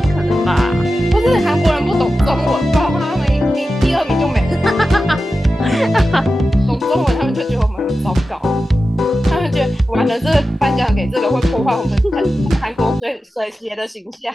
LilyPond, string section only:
\new Staff \with { instrumentName = "String section" } { \time 4/4 \key c \major \tempo 4 = 110 <f' f''>1 | <e' e''>2 <d' d''>2 | <f' f''>2 <e' e''>2 | r1 |
r1 | r1 | }